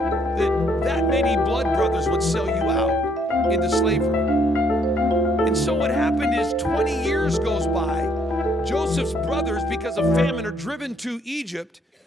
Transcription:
Already playing: bass clarinet C#2
0.00 grand piano G5
0.11 marimba A4, grand piano A4
0.26 grand piano G5
0.39 marimba G4, grand piano G4
0.53 pipe organ E3
0.68 grand piano A4
0.82 grand piano E5
0.95 marimba E4, grand piano G5
1.09 grand piano C#5
1.23 grand piano G5
1.37 grand piano G4
1.50 marimba E5
1.64 pipe organ E4, grand piano G5
1.78 marimba A4, grand piano A4
1.92 grand piano G5
2.06 marimba G4, grand piano G4
2.19 pipe organ E3
2.34 grand piano A4
2.48 grand piano E5
2.61 marimba E4, grand piano G5
2.75 grand piano C#5
2.89 grand piano G5
3.03 grand piano G4
3.17 marimba E5
3.30 bass clarinet D2, pipe organ C4, grand piano F5
3.44 marimba F4, grand piano C5
3.58 grand piano F5
3.72 marimba E4, grand piano A4
3.86 pipe organ D3
4.00 grand piano C5
4.14 grand piano E5
4.28 marimba D4, grand piano F5
4.55 grand piano F5
4.70 grand piano A4
4.83 marimba C5
4.97 pipe organ C4, grand piano F5
5.11 marimba F4, grand piano C5
5.25 grand piano F5
5.39 marimba E4, grand piano A4
5.53 pipe organ D3
5.68 grand piano C5
5.80 grand piano E5
5.94 marimba D4, grand piano F5
6.22 grand piano F5
6.37 grand piano A4
6.50 marimba C5
6.64 bass clarinet C#2, pipe organ E4, grand piano G5
6.78 marimba A4, grand piano A4
6.92 grand piano G5
7.05 grand piano G4, marimba G4
7.20 pipe organ E3
7.34 grand piano A4
7.47 grand piano E5
7.61 marimba E4, grand piano G5
7.89 grand piano G5
8.03 grand piano G4
8.17 marimba E5
8.30 pipe organ E4, grand piano G5
8.44 marimba A4, grand piano A4
8.59 grand piano G5
8.72 marimba G4, grand piano G4
8.86 pipe organ E3
9.00 grand piano A4
9.15 grand piano E5
9.28 marimba E4, grand piano G5
9.56 grand piano G5
9.70 grand piano G4
9.84 marimba E5
9.97 bass clarinet D2, pipe organ E3, marimba E4, grand piano D5

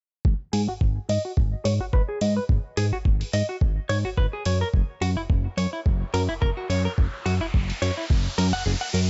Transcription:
0.25 analog synth bass G#1, kick
0.53 analog synth bass G#2, clean electric guitar G#4, open hi-hat
0.68 analog synth bass G#1, clean electric guitar F#4
0.81 analog synth bass G#1, kick
1.09 analog synth bass G#2, clean electric guitar D#5, open hi-hat
1.25 clean electric guitar F#4
1.37 analog synth bass G#1, kick
1.65 analog synth bass G#2, clean electric guitar C#5, open hi-hat
1.81 analog synth bass G#1, clean electric guitar F#4
1.93 analog synth bass G#1, clean electric guitar B4, kick
2.09 clean electric guitar G#4
2.21 analog synth bass G#2, clean electric guitar D#5, open hi-hat
2.37 clean electric guitar B4
2.49 analog synth bass G#1, kick
2.77 analog synth bass G#2, clean electric guitar G#4, open hi-hat
2.93 analog synth bass G#1, clean electric guitar F#4
3.05 analog synth bass G#1, kick
3.21 open hi-hat
3.33 analog synth bass G#2, clean electric guitar D#5, open hi-hat
3.49 clean electric guitar F#4
3.61 analog synth bass G#1, kick
3.89 analog synth bass G#2, clean electric guitar C#5, open hi-hat
4.05 analog synth bass G#1, clean electric guitar F#4
4.17 analog synth bass G#1, clean electric guitar B4, kick
4.33 clean electric guitar G#4
4.45 analog synth bass F#2, clean electric guitar C#5, open hi-hat
4.61 clean electric guitar A#4
4.74 analog synth bass F#1, kick, riser
5.01 analog synth bass F#2, clean electric guitar F#4, open hi-hat
5.17 analog synth bass F#1, clean electric guitar E4
5.30 analog synth bass F#1, kick
5.57 analog synth bass F#2, clean electric guitar C#5, open hi-hat
5.73 clean electric guitar E4
5.86 analog synth bass F#1, kick
6.14 analog synth bass F#2, clean electric guitar A#4, open hi-hat
6.29 analog synth bass F#1, clean electric guitar E4
6.42 analog synth bass F#1, clean electric guitar A#4, kick
6.57 clean electric guitar F#4
6.70 analog synth bass F#2, clean electric guitar C#5, open hi-hat
6.85 clean electric guitar A#4
6.98 analog synth bass F#1, kick
7.26 analog synth bass F#2, clean electric guitar F#4, open hi-hat
7.41 analog synth bass F#1, clean electric guitar E4
7.54 analog synth bass F#1, kick
7.70 open hi-hat
7.82 analog synth bass F#2, clean electric guitar C#5, open hi-hat
7.97 clean electric guitar E4
8.10 analog synth bass F#1, kick
8.38 analog synth bass F#2, clean electric guitar A#4, open hi-hat
8.53 analog synth bass F#1, clean electric guitar F#5
8.66 analog synth bass F#1, clean electric guitar G#4
8.81 clean electric guitar F#5
8.94 analog synth bass F#2, clean electric guitar A#4, open hi-hat

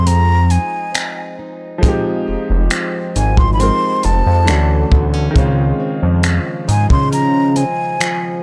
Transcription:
Already playing: analog synth bass F2, grand piano F3 G#3 C4 D#4 G#4, steel-string acoustic guitar F3 D#4 G#4
0.07 steel-string acoustic guitar C4, flute A#5, closed hi-hat
0.50 steel-string acoustic guitar D#4, flute G#5, closed hi-hat
0.95 steel-string acoustic guitar C4, finger snap, closed hi-hat
1.39 steel-string acoustic guitar D#4
1.78 grand piano F3 G#3
1.83 steel-string acoustic guitar F3 G#4, grand piano C4 D#4, kick, closed hi-hat
1.88 grand piano G4
2.27 analog synth bass F1, steel-string acoustic guitar D#4
2.50 analog synth bass F1
2.70 steel-string acoustic guitar C4, finger snap, closed hi-hat
3.16 analog synth bass G#1, flute G#5, closed hi-hat
3.37 flute C6, kick
3.53 grand piano F3, flute B5
3.59 grand piano G#3 C4 D#4 A#4, steel-string acoustic guitar C4, flute C6, closed hi-hat
4.03 analog synth bass F1, steel-string acoustic guitar D#4, flute A5, closed hi-hat
4.26 analog synth bass F2
4.45 analog synth bass D2, steel-string acoustic guitar D3, grand piano E3 A3 C#4 D4, finger snap, closed hi-hat
4.50 grand piano F#4
4.92 analog synth bass D2, steel-string acoustic guitar B3, kick
5.14 steel-string acoustic guitar C#4
5.31 grand piano D#3 G#3
5.36 analog synth bass C#2, steel-string acoustic guitar C#3 D#4, grand piano C4 C#4, kick, closed hi-hat
5.40 grand piano F4
5.80 steel-string acoustic guitar C4
6.03 analog synth bass F2
6.23 steel-string acoustic guitar F3, finger snap, closed hi-hat
6.68 analog synth bass G#2, steel-string acoustic guitar D#4, flute G#5, closed hi-hat
6.90 analog synth bass C#3, flute C6, kick
7.12 steel-string acoustic guitar F3, flute A#5, closed hi-hat
7.56 steel-string acoustic guitar C4, flute G#5, closed hi-hat
8.00 steel-string acoustic guitar F3, finger snap, closed hi-hat

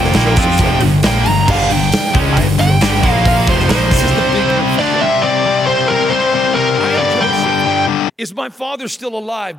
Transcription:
Already playing: picked electric bass F1, distorted electric guitar F2 C3 F3, lead electric guitar G5
0.04 snare
0.14 picked electric bass A#1, distorted electric guitar A#2 F3 A#3, snare, open hi-hat
0.36 picked electric bass F2, distorted electric guitar F3 C4 F4, kick, open hi-hat
0.58 picked electric bass F1, distorted electric guitar F2 C3 F3, kick, open hi-hat
0.81 picked electric bass G1, distorted electric guitar G2 D3, open hi-hat
1.03 picked electric bass A#1, distorted electric guitar A#2 F3 A#3, lead electric guitar G5, snare, open hi-hat
1.25 picked electric bass G1, distorted electric guitar G2 D3, lead electric guitar A#5, open hi-hat
1.48 picked electric bass G1, distorted electric guitar G2 D3 G3, lead electric guitar F5, kick, crash
1.70 picked electric bass G1, distorted electric guitar G2 D3, lead electric guitar G5, open hi-hat
1.83 snare
1.92 snare, open hi-hat
2.14 picked electric bass C#2, distorted electric guitar C#3 G#3 C#4, kick, open hi-hat
2.36 picked electric bass G1, distorted electric guitar G2 D3, kick, open hi-hat
2.58 picked electric bass G1, distorted electric guitar G2 D3, lead electric guitar G5, open hi-hat
2.81 picked electric bass G1, distorted electric guitar G2 D3 G3, snare, open hi-hat
2.94 snare
3.03 picked electric bass A#1, distorted electric guitar A#2 F3 A#3, kick, open hi-hat
3.11 lead electric guitar F5
3.25 lead electric guitar F5, kick, open hi-hat
3.47 picked electric bass F1, distorted electric guitar F2 C3 F3, lead electric guitar C5, kick, open hi-hat
3.60 snare
3.69 picked electric bass A#1, distorted electric guitar A#2 F3 A#3, lead electric guitar C5, snare, open hi-hat
3.91 picked electric bass C2, distorted electric guitar C3 G3 C4, kick, open hi-hat
4.79 distorted electric guitar D3 A3 D4, lead electric guitar D5
5.01 distorted electric guitar C3 G3 C4, lead electric guitar E5
5.22 distorted electric guitar C3 G3 C4, lead electric guitar D5
5.46 distorted electric guitar C3 G3 C4
5.67 distorted electric guitar C3 G3 C4, lead electric guitar C5
5.88 distorted electric guitar C3 G3 C4, lead electric guitar A#4
6.10 distorted electric guitar C3 G3 C4, lead electric guitar C5
6.34 distorted electric guitar C3 G3 C4
6.54 distorted electric guitar C3 G3 C4, lead electric guitar A#4
6.78 distorted electric guitar G2 D3 G3
6.97 distorted electric guitar G2 D3 G3, lead electric guitar D5
7.21 distorted electric guitar G2 D3 G3, lead electric guitar G5
7.44 distorted electric guitar G2 D3 G3
7.65 distorted electric guitar G2 D3 G3
7.87 distorted electric guitar G2 D3 G3

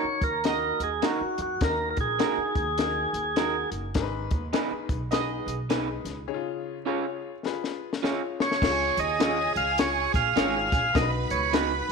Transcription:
Already playing: upright piano D#3 D#4 F#4 A#4, tonewheel organ C#5
0.03 muted upright bass stroke
0.21 upright bass D#2, tonewheel organ A#4, kick, closed hi-hat
0.44 horn section A#3 F#4 D#5, upright piano D#4 F#4 A#4, tonewheel organ A#4, snare, closed hi-hat
0.79 upright bass D#2, closed hi-hat
0.84 tonewheel organ G#4
1.02 clean electric guitar A#3 D#4 F#4 A#4, upright piano D#4 F#4 A#4, tonewheel organ F#4, snare, closed hi-hat
1.21 muted upright bass stroke
1.38 upright bass F2, closed hi-hat
1.42 tonewheel organ F#4
1.61 upright bass D#2, upright piano D#3 D#4 F#4 A#4, tonewheel organ A#4, kick, snare, closed hi-hat
1.90 tonewheel organ A#4
1.97 upright bass A#1, tonewheel organ G#4, kick, closed hi-hat
2.19 clean electric guitar A#3 D#4 F#4 A#4, upright piano D#4 F#4 A#4, snare, closed hi-hat
2.37 muted upright bass stroke
2.55 upright bass D#2, kick, closed hi-hat
2.78 upright piano D#4 F#4 A#4, snare, closed hi-hat
3.13 upright bass D#2, closed hi-hat
3.36 clean electric guitar A#3 D#4 F#4 A#4, upright piano D#4 F#4 G#4, snare, closed hi-hat
3.43 upright piano A#4
3.71 upright bass F#1, closed hi-hat
3.94 upright bass G#1, upright piano G#2 D#4 G#4 A#4, kick, snare, closed hi-hat
4.02 upright piano B4
4.31 upright bass D#2, kick, closed hi-hat
4.53 clean electric guitar B3 D#4 G#4 B4, upright piano D#4 G#4 B4, snare, closed hi-hat
4.71 muted upright bass stroke
4.89 upright bass B1, kick, closed hi-hat
5.11 horn section B3 G#4 D#5, upright piano D#4 G#4 B4, snare, closed hi-hat
5.46 upright bass B1, closed hi-hat
5.70 clean electric guitar B3 D#4 G#4 B4, upright piano D#4 G#4 B4, snare, closed hi-hat
6.05 upright bass C#2, snare, closed hi-hat
6.28 upright piano C#3 D#4 G#4 C#5
6.34 upright piano F4
6.86 clean electric guitar C#4 F4 G#4 C#5, upright piano F4 G#4 C#5
7.45 upright piano F4 G#4 B4, snare
7.64 snare
7.93 snare
8.02 clean electric guitar C#4 F4 G#4 C#5, upright piano E4 G#4 C#5, snare
8.10 upright piano F4
8.40 tonewheel organ C#5, snare
8.51 snare
8.62 upright bass C#2, upright piano C#3 F4 G#4 C#5, violin section G#4 G#5, kick, snare, crash
8.97 upright bass D#2, tonewheel organ D#5, closed hi-hat
9.19 clean electric guitar C#4 F4 G#4 C#5, upright piano F4 G#4 C#5, snare, closed hi-hat
9.56 upright bass C#2, tonewheel organ F5, closed hi-hat
9.78 upright piano F4 G#4 C#5, tonewheel organ C#5, snare, closed hi-hat
10.14 upright bass A#1, tonewheel organ F5, kick, closed hi-hat
10.36 upright bass G#1, clean electric guitar C#4 F4 G#4 C#5, upright piano F4 G#4 C#5, snare, closed hi-hat
10.72 upright bass A#1, kick, snare, closed hi-hat
10.95 upright bass B1, upright piano B2 D#4 F#4 A#4, violin section B4 B5, tonewheel organ D#5, kick, snare, closed hi-hat
11.02 upright piano B4
11.30 upright bass C#2, tonewheel organ C#5, closed hi-hat
11.53 clean electric guitar B3 D#4 F#4 B4, upright piano D#4 F#4 B4, tonewheel organ B4, snare, closed hi-hat

